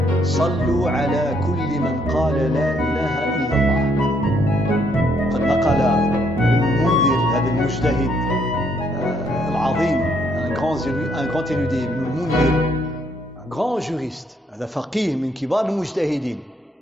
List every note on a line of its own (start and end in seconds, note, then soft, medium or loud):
0.00 0.46 F#1 medium
0.00 0.46 F#2 medium
0.00 0.60 F#2 medium
0.00 0.61 C#3 soft
0.00 0.34 C#4 medium
0.00 0.20 F#4 soft
0.00 0.34 A#4 soft
0.00 0.32 C#5 soft
0.00 0.21 F#5 medium
0.08 0.61 A#3 soft
0.08 0.17 C#4 soft
0.08 0.17 F#4 soft
0.08 0.17 A#4 soft
0.21 1.80 F#4 soft
0.34 0.43 C#4 soft
0.34 0.43 F#4 soft
0.34 0.42 A#4 soft
0.34 0.61 C#5 soft
0.46 0.61 A#4 soft
0.58 1.17 B1 medium
0.58 1.17 B2 medium
0.58 2.07 B2 medium
0.58 0.64 D#5 medium
0.84 3.52 B3 soft
0.84 1.07 F#5 medium
1.07 1.26 B3 medium
1.07 1.26 F#4 medium
1.07 1.26 B4 medium
1.07 1.56 B4 soft
1.07 1.13 A#5 medium
1.32 1.90 F#1 medium
1.32 1.90 F#2 medium
1.32 3.52 F#5 soft
1.32 1.38 G#5 medium
1.57 2.53 B4 soft
1.57 1.64 F#5 medium
1.81 1.99 B3 medium
1.81 1.99 F#4 medium
1.81 3.52 F#4 soft
1.81 1.99 B4 medium
1.81 1.87 E5 medium
2.05 2.63 D#2 medium
2.05 3.53 D#3 medium
2.05 2.11 D#5 medium
2.29 3.26 D#4 soft
2.29 2.35 C#5 medium
2.53 2.72 B3 medium
2.53 2.72 D#4 medium
2.53 2.72 B4 medium
2.53 3.01 B4 soft
2.53 2.76 D#5 medium
2.77 3.35 D#2 medium
2.77 3.36 D#2 medium
2.77 3.48 F#5 medium
2.77 3.52 B5 medium
3.02 3.52 B4 soft
3.26 3.44 B3 medium
3.26 3.44 D#4 medium
3.26 3.52 D#4 medium
3.26 3.44 B4 medium
3.50 4.07 C#2 medium
3.50 4.08 C#2 medium
3.50 4.96 C#3 medium
3.50 3.73 E5 medium
3.74 6.60 C#4 soft
3.74 3.81 G#5 medium
3.98 4.16 G#3 medium
3.98 4.16 E4 medium
3.98 4.16 C#5 medium
3.98 4.45 E5 soft
3.98 4.05 B5 medium
4.22 4.79 G#1 medium
4.22 4.79 G#2 medium
4.22 5.40 C#5 medium
4.22 4.28 A#5 medium
4.46 6.13 E5 soft
4.46 4.68 G#5 medium
4.69 4.88 G#3 medium
4.69 4.87 E4 medium
4.69 5.17 E4 medium
4.69 4.87 C#5 medium
4.69 4.75 F#5 medium
4.93 5.50 E1 medium
4.93 5.51 E2 medium
4.93 6.39 E3 medium
4.93 4.99 E5 medium
5.17 7.83 E4 soft
5.17 5.23 D#5 medium
5.40 5.59 E3 medium
5.40 5.59 E4 medium
5.40 5.59 C#5 medium
5.40 5.88 C#5 medium
5.40 5.63 E5 medium
5.64 6.22 E1 medium
5.64 6.22 E2 medium
5.64 6.06 G#5 loud
5.64 7.83 E6 medium
5.90 7.83 C#5 medium
6.13 6.31 E3 medium
6.13 6.31 E4 medium
6.13 6.31 C#5 medium
6.13 6.84 E5 medium
6.37 6.94 A#1 medium
6.37 6.94 A#2 medium
6.37 7.83 A#2 medium
6.37 6.60 F#5 loud
6.61 7.83 C#4 medium
6.61 6.84 A#5 medium
6.85 7.03 F#3 medium
6.85 7.03 E4 medium
6.85 7.03 C#5 medium
6.85 7.32 E5 medium
6.85 7.09 C#6 loud
7.09 7.66 A#1 medium
7.09 7.67 A#2 medium
7.09 8.53 F#5 medium
7.09 7.33 A#5 medium
7.33 7.83 E5 medium
7.33 7.39 G#5 medium
7.57 7.75 F#3 medium
7.57 7.75 E4 medium
7.57 9.01 F#4 medium
7.57 7.75 C#5 medium
7.57 7.63 F#5 medium
7.81 8.38 B1 medium
7.81 8.39 B1 medium
7.81 9.28 B2 medium
7.81 8.39 B2 medium
7.81 7.88 F#5 medium
8.05 9.49 B3 soft
8.05 8.31 A#5 medium
8.29 8.48 F#3 medium
8.29 8.47 D#4 medium
8.29 8.47 B4 medium
8.29 8.77 D#5 soft
8.29 8.53 B5 medium
8.54 9.11 F#1 medium
8.54 9.11 F#2 medium
8.54 9.28 F#5 medium
8.54 8.77 A#5 medium
8.78 9.28 D#5 soft
8.78 8.85 G#5 medium
9.01 9.20 F#3 medium
9.01 9.19 D#4 medium
9.01 9.28 F#4 soft
9.01 9.20 B4 medium
9.01 9.08 F#5 medium
9.26 9.84 E1 medium
9.26 10.01 E2 medium
9.26 9.84 E2 medium
9.26 9.76 G#5 medium
9.50 10.01 B3 soft
9.74 9.93 E3 soft
9.74 9.93 E4 soft
9.74 10.48 E4 soft
9.74 9.93 B4 soft
9.74 9.99 E5 medium
9.74 10.78 E5 soft
9.99 10.60 F#1 medium
9.99 10.77 F#2 soft
9.99 10.60 F#2 soft
9.99 10.49 D#5 medium
10.24 10.77 A#3 soft
10.49 10.69 E3 soft
10.49 10.68 C#4 soft
10.49 10.77 E4 soft
10.49 10.68 A#4 soft
10.49 10.55 C#5 medium
10.49 10.77 C#5 soft
10.75 11.37 B1 soft
10.75 12.26 B2 soft
10.75 11.38 B2 soft
10.75 12.03 B4 soft
11.01 12.29 B3 soft
11.26 11.46 D#3 soft
11.26 11.46 B3 soft
11.26 11.46 F#4 soft
11.26 11.78 B4 soft
11.53 12.16 F#1 soft
11.53 12.16 F#2 soft
11.53 11.61 B3 soft
11.53 12.31 D#5 soft
11.79 11.87 D#4 soft
11.79 12.30 B4 soft
12.05 12.25 D#3 soft
12.05 12.31 D#4 soft
12.05 12.31 F#4 soft
12.05 12.25 F#4 soft
12.26 12.60 B2 soft
12.26 12.60 B3 soft
12.31 12.60 B1 medium
12.31 12.53 B1 medium
12.31 12.60 B2 medium
12.31 12.60 D#3 medium
12.31 12.60 B3 soft
12.31 12.60 D#4 medium
12.31 12.60 F#4 medium
12.31 12.60 B4 medium
12.31 12.60 B4 soft
12.37 12.60 D#5 soft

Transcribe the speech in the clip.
صلوا على كل من قال لا إله إلا الله. وقد نقل ابن المنذر هذا المجتهد العظيم un grand un grand érudit ابن المنذر un grand juriste هذا فقيه من كبار المجتهدين